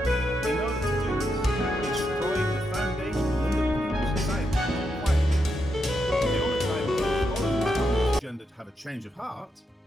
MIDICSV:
0, 0, Header, 1, 10, 480
1, 0, Start_track
1, 0, Tempo, 385356
1, 60, Time_signature, 4, 2, 24, 8
1, 10203, End_track
2, 0, Start_track
2, 0, Title_t, "Trumpet section"
2, 0, Program_c, 0, 61
2, 543, Note_on_c, 0, 80, 78
2, 545, Note_on_c, 0, 75, 68
2, 547, Note_on_c, 0, 69, 75
2, 549, Note_on_c, 0, 73, 73
2, 749, Note_off_c, 0, 80, 0
2, 750, Note_off_c, 0, 75, 0
2, 751, Note_off_c, 0, 69, 0
2, 752, Note_off_c, 0, 73, 0
2, 1981, Note_on_c, 0, 78, 77
2, 1982, Note_on_c, 0, 68, 66
2, 1986, Note_on_c, 0, 73, 64
2, 1987, Note_on_c, 0, 74, 66
2, 2707, Note_off_c, 0, 78, 0
2, 2708, Note_off_c, 0, 68, 0
2, 2710, Note_off_c, 0, 73, 0
2, 2710, Note_off_c, 0, 74, 0
2, 3424, Note_on_c, 0, 78, 82
2, 3425, Note_on_c, 0, 73, 66
2, 3430, Note_on_c, 0, 74, 66
2, 3431, Note_on_c, 0, 68, 73
2, 3630, Note_off_c, 0, 78, 0
2, 3631, Note_off_c, 0, 73, 0
2, 3634, Note_off_c, 0, 74, 0
2, 3635, Note_off_c, 0, 68, 0
2, 4873, Note_on_c, 0, 73, 61
2, 4875, Note_on_c, 0, 69, 69
2, 4875, Note_on_c, 0, 75, 58
2, 4881, Note_on_c, 0, 80, 70
2, 5076, Note_off_c, 0, 73, 0
2, 5077, Note_off_c, 0, 69, 0
2, 5077, Note_off_c, 0, 75, 0
2, 5081, Note_off_c, 0, 80, 0
2, 5650, Note_on_c, 0, 74, 67
2, 5656, Note_on_c, 0, 68, 74
2, 5656, Note_on_c, 0, 73, 70
2, 5658, Note_on_c, 0, 78, 87
2, 5768, Note_off_c, 0, 74, 0
2, 5771, Note_off_c, 0, 68, 0
2, 5771, Note_off_c, 0, 73, 0
2, 5772, Note_off_c, 0, 78, 0
2, 10203, End_track
3, 0, Start_track
3, 0, Title_t, "Alto saxophone"
3, 0, Program_c, 1, 65
3, 7146, Note_on_c, 1, 69, 80
3, 7331, Note_on_c, 1, 71, 84
3, 7350, Note_off_c, 1, 69, 0
3, 7603, Note_off_c, 1, 71, 0
3, 7620, Note_on_c, 1, 73, 99
3, 7801, Note_on_c, 1, 71, 84
3, 7819, Note_off_c, 1, 73, 0
3, 8284, Note_on_c, 1, 69, 81
3, 8303, Note_off_c, 1, 71, 0
3, 8559, Note_off_c, 1, 69, 0
3, 8566, Note_on_c, 1, 66, 89
3, 8752, Note_on_c, 1, 67, 94
3, 8771, Note_off_c, 1, 66, 0
3, 9032, Note_off_c, 1, 67, 0
3, 9042, Note_on_c, 1, 59, 46
3, 9237, Note_on_c, 1, 64, 78
3, 9241, Note_off_c, 1, 59, 0
3, 9514, Note_off_c, 1, 64, 0
3, 9532, Note_on_c, 1, 67, 85
3, 9723, Note_on_c, 1, 68, 85
3, 9742, Note_off_c, 1, 67, 0
3, 9884, Note_on_c, 1, 69, 103
3, 9903, Note_off_c, 1, 68, 0
3, 10058, Note_on_c, 1, 68, 88
3, 10077, Note_off_c, 1, 69, 0
3, 10203, Note_off_c, 1, 68, 0
3, 10203, End_track
4, 0, Start_track
4, 0, Title_t, "Saxophone section"
4, 0, Program_c, 2, 65
4, 79, Note_on_c, 2, 71, 96
4, 517, Note_off_c, 2, 71, 0
4, 559, Note_on_c, 2, 69, 92
4, 1030, Note_off_c, 2, 69, 0
4, 1035, Note_on_c, 2, 68, 82
4, 1313, Note_off_c, 2, 68, 0
4, 1347, Note_on_c, 2, 66, 84
4, 1512, Note_off_c, 2, 66, 0
4, 1513, Note_on_c, 2, 69, 89
4, 1814, Note_off_c, 2, 69, 0
4, 1815, Note_on_c, 2, 68, 97
4, 2760, Note_on_c, 2, 66, 88
4, 2772, Note_off_c, 2, 68, 0
4, 3307, Note_off_c, 2, 66, 0
4, 3738, Note_on_c, 2, 63, 80
4, 5604, Note_off_c, 2, 63, 0
4, 10203, End_track
5, 0, Start_track
5, 0, Title_t, "Hollow-body jazz guitar"
5, 0, Program_c, 3, 26
5, 40, Note_on_c, 3, 47, 41
5, 57, Note_on_c, 3, 57, 40
5, 60, Note_on_c, 3, 63, 45
5, 79, Note_on_c, 3, 68, 48
5, 373, Note_off_c, 3, 47, 0
5, 382, Note_off_c, 3, 57, 0
5, 384, Note_off_c, 3, 63, 0
5, 393, Note_off_c, 3, 68, 0
5, 520, Note_on_c, 3, 47, 55
5, 531, Note_on_c, 3, 63, 59
5, 533, Note_on_c, 3, 57, 60
5, 547, Note_on_c, 3, 68, 63
5, 854, Note_off_c, 3, 47, 0
5, 860, Note_off_c, 3, 57, 0
5, 860, Note_off_c, 3, 63, 0
5, 867, Note_off_c, 3, 68, 0
5, 1019, Note_on_c, 3, 47, 42
5, 1031, Note_on_c, 3, 57, 40
5, 1033, Note_on_c, 3, 63, 49
5, 1049, Note_on_c, 3, 68, 46
5, 1344, Note_off_c, 3, 47, 0
5, 1350, Note_off_c, 3, 57, 0
5, 1351, Note_off_c, 3, 63, 0
5, 1359, Note_off_c, 3, 68, 0
5, 1502, Note_on_c, 3, 47, 55
5, 1513, Note_on_c, 3, 57, 57
5, 1522, Note_on_c, 3, 63, 57
5, 1527, Note_on_c, 3, 68, 56
5, 1825, Note_off_c, 3, 47, 0
5, 1831, Note_off_c, 3, 57, 0
5, 1836, Note_off_c, 3, 63, 0
5, 1838, Note_off_c, 3, 68, 0
5, 1975, Note_on_c, 3, 52, 44
5, 1996, Note_on_c, 3, 62, 46
5, 2000, Note_on_c, 3, 68, 42
5, 2012, Note_on_c, 3, 73, 48
5, 2302, Note_off_c, 3, 52, 0
5, 2313, Note_off_c, 3, 62, 0
5, 2315, Note_off_c, 3, 68, 0
5, 2321, Note_off_c, 3, 73, 0
5, 2476, Note_on_c, 3, 52, 63
5, 2485, Note_on_c, 3, 62, 64
5, 2492, Note_on_c, 3, 68, 63
5, 2504, Note_on_c, 3, 73, 71
5, 2793, Note_off_c, 3, 52, 0
5, 2797, Note_off_c, 3, 62, 0
5, 2801, Note_off_c, 3, 68, 0
5, 2807, Note_off_c, 3, 73, 0
5, 2964, Note_on_c, 3, 52, 45
5, 2976, Note_on_c, 3, 62, 46
5, 2983, Note_on_c, 3, 68, 51
5, 2995, Note_on_c, 3, 73, 52
5, 3277, Note_off_c, 3, 52, 0
5, 3283, Note_off_c, 3, 62, 0
5, 3287, Note_off_c, 3, 68, 0
5, 3293, Note_off_c, 3, 73, 0
5, 3421, Note_on_c, 3, 52, 59
5, 3429, Note_on_c, 3, 62, 64
5, 3431, Note_on_c, 3, 68, 65
5, 3445, Note_on_c, 3, 73, 70
5, 3746, Note_off_c, 3, 52, 0
5, 3750, Note_off_c, 3, 62, 0
5, 3751, Note_off_c, 3, 68, 0
5, 3758, Note_off_c, 3, 73, 0
5, 3922, Note_on_c, 3, 47, 42
5, 3934, Note_on_c, 3, 57, 46
5, 3938, Note_on_c, 3, 63, 48
5, 3949, Note_on_c, 3, 68, 48
5, 4236, Note_off_c, 3, 47, 0
5, 4242, Note_off_c, 3, 57, 0
5, 4244, Note_off_c, 3, 63, 0
5, 4250, Note_off_c, 3, 68, 0
5, 4389, Note_on_c, 3, 47, 57
5, 4403, Note_on_c, 3, 63, 70
5, 4405, Note_on_c, 3, 57, 60
5, 4412, Note_on_c, 3, 68, 66
5, 4710, Note_off_c, 3, 47, 0
5, 4717, Note_off_c, 3, 63, 0
5, 4718, Note_off_c, 3, 57, 0
5, 4722, Note_off_c, 3, 68, 0
5, 4871, Note_on_c, 3, 47, 47
5, 4881, Note_on_c, 3, 57, 52
5, 4896, Note_on_c, 3, 63, 51
5, 4906, Note_on_c, 3, 68, 51
5, 5191, Note_off_c, 3, 47, 0
5, 5196, Note_off_c, 3, 57, 0
5, 5204, Note_off_c, 3, 63, 0
5, 5208, Note_off_c, 3, 68, 0
5, 5352, Note_on_c, 3, 47, 58
5, 5369, Note_on_c, 3, 57, 69
5, 5371, Note_on_c, 3, 63, 64
5, 5382, Note_on_c, 3, 68, 66
5, 5671, Note_off_c, 3, 47, 0
5, 5680, Note_off_c, 3, 57, 0
5, 5681, Note_off_c, 3, 63, 0
5, 5686, Note_off_c, 3, 68, 0
5, 5835, Note_on_c, 3, 52, 51
5, 5841, Note_on_c, 3, 62, 52
5, 5858, Note_on_c, 3, 73, 51
5, 5860, Note_on_c, 3, 68, 51
5, 6152, Note_off_c, 3, 52, 0
5, 6156, Note_off_c, 3, 62, 0
5, 6164, Note_off_c, 3, 73, 0
5, 6165, Note_off_c, 3, 68, 0
5, 6333, Note_on_c, 3, 62, 67
5, 6334, Note_on_c, 3, 52, 66
5, 6347, Note_on_c, 3, 68, 73
5, 6353, Note_on_c, 3, 73, 66
5, 6642, Note_off_c, 3, 52, 0
5, 6642, Note_off_c, 3, 62, 0
5, 6648, Note_off_c, 3, 68, 0
5, 6651, Note_off_c, 3, 73, 0
5, 6796, Note_on_c, 3, 52, 50
5, 6812, Note_on_c, 3, 62, 51
5, 6827, Note_on_c, 3, 68, 55
5, 6832, Note_on_c, 3, 73, 57
5, 7113, Note_off_c, 3, 52, 0
5, 7121, Note_off_c, 3, 62, 0
5, 7128, Note_off_c, 3, 68, 0
5, 7131, Note_off_c, 3, 73, 0
5, 7276, Note_on_c, 3, 52, 51
5, 7281, Note_on_c, 3, 62, 61
5, 7285, Note_on_c, 3, 68, 62
5, 7291, Note_on_c, 3, 73, 68
5, 7593, Note_off_c, 3, 52, 0
5, 7595, Note_off_c, 3, 62, 0
5, 7597, Note_off_c, 3, 68, 0
5, 7600, Note_off_c, 3, 73, 0
5, 7768, Note_on_c, 3, 45, 41
5, 7777, Note_on_c, 3, 55, 44
5, 7786, Note_on_c, 3, 61, 49
5, 7792, Note_on_c, 3, 66, 49
5, 8078, Note_off_c, 3, 45, 0
5, 8083, Note_off_c, 3, 55, 0
5, 8087, Note_off_c, 3, 61, 0
5, 8090, Note_off_c, 3, 66, 0
5, 8225, Note_on_c, 3, 45, 53
5, 8239, Note_on_c, 3, 55, 64
5, 8240, Note_on_c, 3, 61, 57
5, 8249, Note_on_c, 3, 66, 62
5, 8547, Note_off_c, 3, 45, 0
5, 8553, Note_off_c, 3, 55, 0
5, 8554, Note_off_c, 3, 61, 0
5, 8559, Note_off_c, 3, 66, 0
5, 8701, Note_on_c, 3, 45, 43
5, 8710, Note_on_c, 3, 55, 48
5, 8719, Note_on_c, 3, 61, 46
5, 8728, Note_on_c, 3, 66, 50
5, 9024, Note_off_c, 3, 45, 0
5, 9029, Note_off_c, 3, 55, 0
5, 9033, Note_off_c, 3, 61, 0
5, 9038, Note_off_c, 3, 66, 0
5, 9188, Note_on_c, 3, 45, 57
5, 9193, Note_on_c, 3, 55, 60
5, 9198, Note_on_c, 3, 61, 58
5, 9201, Note_on_c, 3, 66, 67
5, 9507, Note_off_c, 3, 45, 0
5, 9510, Note_off_c, 3, 55, 0
5, 9512, Note_off_c, 3, 61, 0
5, 9514, Note_off_c, 3, 66, 0
5, 9669, Note_on_c, 3, 52, 46
5, 9678, Note_on_c, 3, 62, 47
5, 9694, Note_on_c, 3, 68, 46
5, 9703, Note_on_c, 3, 73, 55
5, 9988, Note_off_c, 3, 52, 0
5, 9992, Note_off_c, 3, 62, 0
5, 10000, Note_off_c, 3, 68, 0
5, 10004, Note_off_c, 3, 73, 0
5, 10144, Note_on_c, 3, 52, 56
5, 10154, Note_on_c, 3, 62, 60
5, 10162, Note_on_c, 3, 68, 64
5, 10203, Note_off_c, 3, 52, 0
5, 10203, Note_off_c, 3, 62, 0
5, 10203, Note_off_c, 3, 68, 0
5, 10203, End_track
6, 0, Start_track
6, 0, Title_t, "Upright piano"
6, 0, Program_c, 4, 0
6, 1335, Note_on_c, 4, 51, 55
6, 1338, Note_on_c, 4, 56, 48
6, 1351, Note_on_c, 4, 61, 50
6, 1351, Note_on_c, 4, 66, 63
6, 1951, Note_off_c, 4, 51, 0
6, 1953, Note_off_c, 4, 56, 0
6, 1959, Note_off_c, 4, 61, 0
6, 1959, Note_off_c, 4, 66, 0
6, 1974, Note_on_c, 4, 54, 52
6, 1982, Note_on_c, 4, 59, 47
6, 1991, Note_on_c, 4, 64, 48
6, 1998, Note_on_c, 4, 68, 59
6, 2254, Note_off_c, 4, 54, 0
6, 2258, Note_off_c, 4, 59, 0
6, 2262, Note_off_c, 4, 64, 0
6, 2266, Note_off_c, 4, 68, 0
6, 3912, Note_on_c, 4, 51, 63
6, 3916, Note_on_c, 4, 56, 52
6, 3917, Note_on_c, 4, 61, 56
6, 3932, Note_on_c, 4, 66, 66
6, 5244, Note_off_c, 4, 51, 0
6, 5246, Note_off_c, 4, 56, 0
6, 5246, Note_off_c, 4, 61, 0
6, 5254, Note_off_c, 4, 66, 0
6, 5821, Note_on_c, 4, 59, 54
6, 5823, Note_on_c, 4, 54, 55
6, 5828, Note_on_c, 4, 64, 49
6, 5834, Note_on_c, 4, 68, 64
6, 7157, Note_off_c, 4, 59, 0
6, 7158, Note_off_c, 4, 54, 0
6, 7161, Note_off_c, 4, 64, 0
6, 7163, Note_off_c, 4, 68, 0
6, 7747, Note_on_c, 4, 59, 55
6, 7748, Note_on_c, 4, 69, 48
6, 7751, Note_on_c, 4, 64, 52
6, 7761, Note_on_c, 4, 73, 58
6, 8469, Note_off_c, 4, 59, 0
6, 8469, Note_off_c, 4, 69, 0
6, 8470, Note_off_c, 4, 64, 0
6, 8476, Note_off_c, 4, 73, 0
6, 9659, Note_on_c, 4, 54, 66
6, 9670, Note_on_c, 4, 59, 59
6, 9672, Note_on_c, 4, 68, 74
6, 9674, Note_on_c, 4, 64, 59
6, 10203, Note_off_c, 4, 54, 0
6, 10203, Note_off_c, 4, 59, 0
6, 10203, Note_off_c, 4, 64, 0
6, 10203, Note_off_c, 4, 68, 0
6, 10203, End_track
7, 0, Start_track
7, 0, Title_t, "Trombone section"
7, 0, Program_c, 5, 61
7, 7565, Note_on_c, 5, 49, 81
7, 7567, Note_on_c, 5, 55, 70
7, 7567, Note_on_c, 5, 59, 78
7, 7570, Note_on_c, 5, 66, 86
7, 7684, Note_off_c, 5, 49, 0
7, 7685, Note_off_c, 5, 55, 0
7, 7685, Note_off_c, 5, 59, 0
7, 7687, Note_off_c, 5, 66, 0
7, 9472, Note_on_c, 5, 61, 81
7, 9473, Note_on_c, 5, 50, 82
7, 9473, Note_on_c, 5, 56, 78
7, 9481, Note_on_c, 5, 66, 96
7, 9595, Note_off_c, 5, 50, 0
7, 9595, Note_off_c, 5, 56, 0
7, 9595, Note_off_c, 5, 61, 0
7, 9600, Note_off_c, 5, 66, 0
7, 10122, Note_on_c, 5, 50, 82
7, 10129, Note_on_c, 5, 61, 76
7, 10130, Note_on_c, 5, 56, 77
7, 10131, Note_on_c, 5, 66, 100
7, 10203, Note_off_c, 5, 50, 0
7, 10203, Note_off_c, 5, 56, 0
7, 10203, Note_off_c, 5, 61, 0
7, 10203, Note_off_c, 5, 66, 0
7, 10203, End_track
8, 0, Start_track
8, 0, Title_t, "Upright bass"
8, 0, Program_c, 6, 32
8, 42, Note_on_c, 6, 35, 83
8, 964, Note_off_c, 6, 35, 0
8, 1012, Note_on_c, 6, 30, 80
8, 1753, Note_off_c, 6, 30, 0
8, 1794, Note_on_c, 6, 35, 66
8, 1962, Note_off_c, 6, 35, 0
8, 1972, Note_on_c, 6, 28, 83
8, 2714, Note_off_c, 6, 28, 0
8, 2934, Note_on_c, 6, 32, 83
8, 3385, Note_off_c, 6, 32, 0
8, 3418, Note_on_c, 6, 34, 68
8, 3867, Note_off_c, 6, 34, 0
8, 3890, Note_on_c, 6, 35, 78
8, 4633, Note_off_c, 6, 35, 0
8, 4874, Note_on_c, 6, 30, 79
8, 5605, Note_off_c, 6, 30, 0
8, 5634, Note_on_c, 6, 35, 65
8, 5803, Note_off_c, 6, 35, 0
8, 5827, Note_on_c, 6, 40, 78
8, 6291, Note_off_c, 6, 40, 0
8, 6310, Note_on_c, 6, 38, 80
8, 6772, Note_off_c, 6, 38, 0
8, 6785, Note_on_c, 6, 37, 82
8, 7249, Note_off_c, 6, 37, 0
8, 7264, Note_on_c, 6, 35, 82
8, 7729, Note_off_c, 6, 35, 0
8, 7737, Note_on_c, 6, 33, 82
8, 8024, Note_off_c, 6, 33, 0
8, 8224, Note_on_c, 6, 31, 87
8, 8507, Note_off_c, 6, 31, 0
8, 8701, Note_on_c, 6, 30, 84
8, 9166, Note_off_c, 6, 30, 0
8, 9180, Note_on_c, 6, 33, 76
8, 9645, Note_off_c, 6, 33, 0
8, 9657, Note_on_c, 6, 35, 81
8, 10124, Note_off_c, 6, 35, 0
8, 10145, Note_on_c, 6, 30, 84
8, 10203, Note_off_c, 6, 30, 0
8, 10203, End_track
9, 0, Start_track
9, 0, Title_t, "Muted upright bass strokes"
9, 2753, Note_on_c, 9, 29, 36
9, 2877, Note_off_c, 9, 29, 0
9, 4688, Note_on_c, 9, 29, 35
9, 4813, Note_off_c, 9, 29, 0
9, 8040, Note_on_c, 9, 29, 39
9, 8164, Note_off_c, 9, 29, 0
9, 8526, Note_on_c, 9, 29, 40
9, 8651, Note_off_c, 9, 29, 0
9, 10203, End_track
10, 0, Start_track
10, 0, Title_t, "Drums"
10, 58, Note_on_c, 9, 46, 46
10, 183, Note_off_c, 9, 46, 0
10, 534, Note_on_c, 9, 42, 52
10, 659, Note_off_c, 9, 42, 0
10, 847, Note_on_c, 9, 46, 37
10, 971, Note_off_c, 9, 46, 0
10, 1023, Note_on_c, 9, 46, 44
10, 1147, Note_off_c, 9, 46, 0
10, 1498, Note_on_c, 9, 42, 52
10, 1622, Note_off_c, 9, 42, 0
10, 1796, Note_on_c, 9, 36, 82
10, 1797, Note_on_c, 9, 51, 69
10, 1921, Note_off_c, 9, 36, 0
10, 1921, Note_off_c, 9, 51, 0
10, 2269, Note_on_c, 9, 38, 48
10, 2394, Note_off_c, 9, 38, 0
10, 2448, Note_on_c, 9, 42, 52
10, 2572, Note_off_c, 9, 42, 0
10, 2759, Note_on_c, 9, 46, 34
10, 2883, Note_off_c, 9, 46, 0
10, 2928, Note_on_c, 9, 46, 42
10, 3053, Note_off_c, 9, 46, 0
10, 3411, Note_on_c, 9, 42, 52
10, 3536, Note_off_c, 9, 42, 0
10, 3896, Note_on_c, 9, 46, 44
10, 4021, Note_off_c, 9, 46, 0
10, 4385, Note_on_c, 9, 42, 52
10, 4509, Note_off_c, 9, 42, 0
10, 4854, Note_on_c, 9, 47, 46
10, 4979, Note_off_c, 9, 47, 0
10, 5011, Note_on_c, 9, 47, 55
10, 5136, Note_off_c, 9, 47, 0
10, 5177, Note_on_c, 9, 38, 74
10, 5301, Note_off_c, 9, 38, 0
10, 5332, Note_on_c, 9, 38, 52
10, 5456, Note_off_c, 9, 38, 0
10, 5638, Note_on_c, 9, 49, 70
10, 5642, Note_on_c, 9, 36, 67
10, 5763, Note_off_c, 9, 49, 0
10, 5767, Note_off_c, 9, 36, 0
10, 6302, Note_on_c, 9, 44, 63
10, 6302, Note_on_c, 9, 51, 67
10, 6427, Note_off_c, 9, 44, 0
10, 6427, Note_off_c, 9, 51, 0
10, 6610, Note_on_c, 9, 38, 48
10, 6734, Note_off_c, 9, 38, 0
10, 6787, Note_on_c, 9, 51, 61
10, 6911, Note_off_c, 9, 51, 0
10, 7265, Note_on_c, 9, 44, 59
10, 7265, Note_on_c, 9, 51, 75
10, 7390, Note_off_c, 9, 44, 0
10, 7390, Note_off_c, 9, 51, 0
10, 7743, Note_on_c, 9, 51, 62
10, 7867, Note_off_c, 9, 51, 0
10, 8224, Note_on_c, 9, 44, 49
10, 8224, Note_on_c, 9, 51, 70
10, 8349, Note_off_c, 9, 44, 0
10, 8349, Note_off_c, 9, 51, 0
10, 8692, Note_on_c, 9, 51, 66
10, 8817, Note_off_c, 9, 51, 0
10, 8997, Note_on_c, 9, 36, 55
10, 9122, Note_off_c, 9, 36, 0
10, 9166, Note_on_c, 9, 44, 57
10, 9166, Note_on_c, 9, 51, 62
10, 9290, Note_off_c, 9, 44, 0
10, 9290, Note_off_c, 9, 51, 0
10, 9482, Note_on_c, 9, 51, 48
10, 9607, Note_off_c, 9, 51, 0
10, 9653, Note_on_c, 9, 51, 65
10, 9778, Note_off_c, 9, 51, 0
10, 10127, Note_on_c, 9, 44, 61
10, 10127, Note_on_c, 9, 51, 66
10, 10203, Note_off_c, 9, 44, 0
10, 10203, Note_off_c, 9, 51, 0
10, 10203, End_track
0, 0, End_of_file